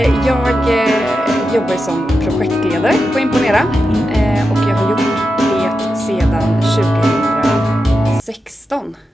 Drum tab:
HH |xxxxxxxxxx|xxxxxxxxxx|xxxxxxxxxx|xxxxxxxxxx|
SD |----o-o---|----o-o---|-o--o-o---|----o-o---|
BD |o---------|o-------o-|o---------|o-------o-|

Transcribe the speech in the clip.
jag jobbar som projektledare på Imponera mm. och jag har gjort det sedan 2000 16.